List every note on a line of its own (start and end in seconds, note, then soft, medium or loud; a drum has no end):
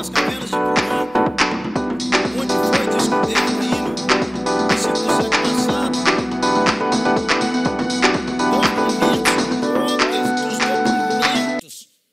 0.04 0.97 B1 medium
0.04 muted conga soft
0.17 0.28 B3 medium
0.17 0.28 D4 medium
0.17 0.28 F#4 medium
0.17 0.28 A4 medium
0.17 0.28 C#5 medium
0.17 clap medium
0.28 kick loud
0.41 muted conga soft
0.41 high conga loud
0.53 0.87 B3 medium
0.53 0.87 D4 medium
0.53 0.87 F#4 medium
0.53 0.87 A4 medium
0.53 0.87 B4 loud
0.66 muted conga soft
0.77 kick loud
0.77 clap medium
0.90 1.01 B3 medium
0.90 1.01 D4 medium
0.90 1.01 F#4 medium
0.90 1.01 A4 medium
0.90 1.01 B4 medium
0.90 muted conga soft
0.90 low conga medium
1.15 1.26 B3 medium
1.15 1.26 D4 medium
1.15 1.26 F#4 medium
1.15 1.26 A4 medium
1.15 1.26 B4 loud
1.15 muted conga soft
1.15 low conga loud
1.26 1.36 A1 loud
1.26 kick loud
1.26 high conga medium
1.39 1.71 B1 medium
1.39 1.51 B3 medium
1.39 1.51 D4 medium
1.39 1.51 F#4 medium
1.39 1.51 A4 medium
1.39 1.51 B4 medium
1.39 clap loud
1.51 muted conga soft
1.51 low conga medium
1.64 high conga medium
1.75 1.85 B1 loud
1.75 9.59 E3 medium
1.75 5.65 G3 medium
1.75 9.58 B3 medium
1.75 1.88 B3 medium
1.75 1.89 B3 medium
1.75 1.89 D4 medium
1.75 1.89 E4 medium
1.75 1.89 G4 medium
1.75 1.89 B4 medium
1.75 kick loud
1.75 tambourine soft
1.75 muted conga soft
1.75 high conga medium
1.90 low conga medium
2.00 2.94 B1 medium
2.00 tambourine medium
2.00 muted conga soft
2.13 2.24 B3 medium
2.13 2.24 D4 medium
2.13 2.24 E4 medium
2.13 2.20 F#4 medium
2.13 2.24 G4 medium
2.13 2.24 D5 medium
2.13 clap medium
2.13 tambourine soft
2.25 2.37 B3 medium
2.25 kick loud
2.25 tambourine soft
2.38 tambourine soft
2.38 muted conga soft
2.38 high conga loud
2.49 2.84 B3 loud
2.49 2.84 D4 medium
2.49 2.84 E4 medium
2.49 2.84 G4 medium
2.49 2.84 B4 loud
2.49 tambourine medium
2.63 2.73 A3 medium
2.63 tambourine soft
2.63 muted conga soft
2.74 2.87 A3 medium
2.74 kick loud
2.74 clap medium
2.74 tambourine soft
2.87 2.98 B3 medium
2.87 2.98 D4 medium
2.87 2.98 E4 medium
2.87 2.98 G4 medium
2.87 2.98 A4 medium
2.87 2.98 B4 medium
2.87 muted conga medium
2.98 3.11 B3 medium
2.98 tambourine loud
2.98 high conga loud
2.98 low conga loud
3.11 3.23 B3 medium
3.11 3.23 D4 medium
3.11 3.23 E4 medium
3.11 3.23 G4 medium
3.11 3.23 B4 loud
3.11 tambourine soft
3.11 muted conga soft
3.11 high conga medium
3.23 3.33 B1 medium
3.23 3.30 A4 medium
3.23 kick loud
3.23 tambourine soft
3.23 high conga medium
3.36 3.48 B3 medium
3.36 3.48 D4 medium
3.36 3.48 E4 medium
3.36 3.48 G4 medium
3.36 3.48 B4 medium
3.36 clap medium
3.36 tambourine soft
3.47 3.60 B3 medium
3.47 tambourine medium
3.47 muted conga soft
3.47 high conga medium
3.61 3.71 B3 loud
3.61 tambourine soft
3.72 3.82 B1 medium
3.72 3.85 B3 medium
3.72 3.85 D4 medium
3.72 3.85 E4 medium
3.72 3.85 G4 medium
3.72 3.85 B4 medium
3.72 kick loud
3.72 tambourine soft
3.72 muted conga soft
3.85 low conga medium
3.97 4.90 B1 medium
3.97 tambourine medium
3.97 muted conga soft
4.10 4.21 B3 medium
4.10 4.21 D4 medium
4.10 4.21 E4 medium
4.10 4.16 F#4 medium
4.10 4.21 G4 medium
4.10 4.21 D5 medium
4.10 clap medium
4.10 tambourine soft
4.21 4.34 B3 medium
4.21 kick loud
4.21 tambourine medium
4.34 tambourine soft
4.34 muted conga medium
4.34 high conga loud
4.46 4.81 B3 medium
4.46 4.81 D4 medium
4.46 4.81 E4 medium
4.46 4.81 G4 medium
4.46 4.81 B4 loud
4.46 tambourine medium
4.59 4.69 A3 medium
4.59 tambourine soft
4.59 muted conga soft
4.71 4.83 A3 medium
4.71 kick loud
4.71 clap medium
4.71 tambourine medium
4.84 4.95 B3 medium
4.84 4.95 D4 medium
4.84 4.95 E4 medium
4.84 4.95 G4 medium
4.84 4.95 A4 medium
4.84 4.95 B4 medium
4.84 muted conga medium
4.84 low conga medium
4.95 5.08 B3 medium
4.95 tambourine medium
5.09 5.19 B3 medium
5.09 5.20 D4 medium
5.09 5.20 E4 medium
5.09 5.20 G4 medium
5.09 5.20 B4 loud
5.09 tambourine soft
5.09 muted conga soft
5.09 low conga loud
5.19 5.27 A4 medium
5.19 kick loud
5.19 tambourine soft
5.19 high conga medium
5.33 5.44 B3 medium
5.33 5.44 D4 medium
5.33 5.44 E4 medium
5.33 5.44 G4 medium
5.33 5.44 B4 medium
5.33 clap medium
5.33 tambourine soft
5.44 5.56 B3 medium
5.44 tambourine medium
5.44 muted conga soft
5.44 low conga medium
5.57 5.68 B3 medium
5.57 tambourine soft
5.57 high conga medium
5.68 5.79 B1 loud
5.68 5.82 B3 medium
5.68 5.82 D4 medium
5.68 5.82 E4 medium
5.68 5.82 G4 medium
5.68 5.82 B4 medium
5.68 9.58 F#5 medium
5.68 kick loud
5.68 tambourine soft
5.68 muted conga medium
5.68 high conga medium
5.82 low conga loud
5.93 6.87 B1 medium
5.93 tambourine medium
5.93 muted conga soft
6.07 6.18 B3 medium
6.07 6.18 D4 medium
6.07 6.18 E4 medium
6.07 6.13 F#4 medium
6.07 6.18 G4 medium
6.07 6.18 D5 medium
6.07 clap medium
6.07 tambourine soft
6.18 6.31 B3 medium
6.18 kick loud
6.18 tambourine soft
6.31 tambourine soft
6.31 muted conga medium
6.31 high conga medium
6.42 6.77 B3 loud
6.42 6.77 D4 medium
6.42 6.77 E4 medium
6.42 6.77 G4 medium
6.42 6.77 B4 loud
6.42 tambourine medium
6.55 6.66 A3 medium
6.55 tambourine soft
6.55 muted conga soft
6.67 6.80 A3 medium
6.67 kick loud
6.67 clap medium
6.67 tambourine soft
6.80 6.92 B3 medium
6.80 6.92 D4 medium
6.80 6.92 E4 medium
6.80 6.92 G4 medium
6.80 6.91 A4 medium
6.80 6.92 B4 medium
6.80 muted conga medium
6.92 7.05 B3 medium
6.92 tambourine medium
6.92 high conga loud
6.92 low conga medium
7.05 7.16 B3 medium
7.05 7.16 D4 medium
7.05 7.16 E4 medium
7.05 7.16 G4 medium
7.05 7.16 B4 loud
7.05 tambourine soft
7.05 muted conga soft
7.05 high conga medium
7.16 7.26 B1 medium
7.16 7.24 A4 medium
7.16 kick loud
7.16 tambourine medium
7.16 high conga medium
7.30 7.41 B3 medium
7.30 7.41 D4 medium
7.30 7.41 E4 medium
7.30 7.41 G4 medium
7.30 7.41 B4 medium
7.30 clap medium
7.30 tambourine soft
7.41 7.53 B3 medium
7.41 tambourine medium
7.41 muted conga soft
7.41 high conga medium
7.54 7.64 B3 loud
7.54 tambourine soft
7.65 7.75 B1 loud
7.65 7.78 B3 medium
7.65 7.79 B3 medium
7.65 7.79 D4 medium
7.65 7.79 E4 medium
7.65 7.79 G4 medium
7.65 7.79 B4 loud
7.65 kick loud
7.65 tambourine soft
7.65 muted conga medium
7.65 high conga medium
7.79 tambourine soft
7.79 low conga loud
7.90 8.84 B1 medium
7.90 tambourine medium
7.90 muted conga soft
8.04 8.15 B3 medium
8.04 8.15 D4 medium
8.04 8.15 E4 medium
8.04 8.10 F#4 medium
8.04 8.15 G4 medium
8.04 8.15 D5 medium
8.04 clap medium
8.04 tambourine soft
8.14 8.28 B3 medium
8.14 kick loud
8.14 tambourine soft
8.27 tambourine soft
8.27 muted conga medium
8.27 high conga loud
8.39 8.74 B3 loud
8.39 8.74 D4 medium
8.39 8.74 E4 medium
8.39 8.74 G4 medium
8.39 8.74 B4 loud
8.39 tambourine medium
8.53 8.63 A3 medium
8.53 tambourine soft
8.53 muted conga soft
8.64 8.77 A3 medium
8.64 kick loud
8.64 clap medium
8.64 tambourine soft
8.76 8.88 B3 medium
8.76 8.88 D4 medium
8.76 8.88 E4 medium
8.76 8.88 G4 medium
8.76 8.88 A4 medium
8.76 8.88 B4 medium
8.76 tambourine soft
8.76 muted conga medium
8.76 low conga medium
8.89 9.01 B3 medium
8.89 tambourine medium
9.02 9.13 B3 medium
9.02 9.13 D4 medium
9.02 9.13 E4 medium
9.02 9.13 G4 medium
9.02 9.13 B4 loud
9.02 tambourine soft
9.02 muted conga soft
9.02 low conga loud
9.13 9.23 A1 loud
9.13 9.21 A4 medium
9.13 kick loud
9.13 tambourine medium
9.13 high conga medium
9.27 9.58 B1 medium
9.27 9.38 B3 medium
9.27 9.38 D4 medium
9.27 9.38 E4 medium
9.27 9.38 G4 medium
9.27 9.38 B4 medium
9.27 clap medium
9.27 tambourine soft
9.38 9.50 B3 medium
9.38 tambourine medium
9.38 muted conga medium
9.38 low conga loud
9.51 9.61 B3 loud
9.51 tambourine soft
9.51 high conga medium
9.62 11.60 D3 medium
9.62 9.75 B3 medium
9.62 11.60 B3 medium
9.62 11.60 D4 medium
9.62 11.60 F#4 medium
9.62 11.60 A4 medium
9.62 11.60 B4 medium
9.62 10.13 D5 medium
9.62 tambourine soft
9.62 muted conga soft
9.62 high conga medium
9.75 low conga loud
9.87 tambourine medium
9.87 muted conga soft
10.00 10.07 F#4 medium
10.00 clap medium
10.00 tambourine soft
10.12 10.24 B3 medium
10.12 10.61 F#5 loud
10.12 tambourine soft
10.25 tambourine soft
10.25 muted conga soft
10.25 high conga medium
10.37 tambourine medium
10.49 10.60 A3 medium
10.49 tambourine soft
10.49 muted conga soft
10.61 10.74 A3 medium
10.61 11.36 F#5 loud
10.61 clap medium
10.61 tambourine soft
10.74 10.85 A4 medium
10.74 tambourine soft
10.74 muted conga soft
10.85 10.98 B3 medium
10.85 tambourine medium
10.85 high conga loud
10.85 low conga medium
10.99 tambourine soft
10.99 muted conga soft
10.99 high conga medium
11.10 11.17 A4 medium
11.10 tambourine soft
11.10 high conga medium
11.24 clap medium
11.24 tambourine soft
11.35 11.47 B3 medium
11.35 11.60 E5 medium
11.35 tambourine medium
11.35 muted conga medium
11.35 high conga loud
11.48 11.58 B3 medium
11.48 tambourine soft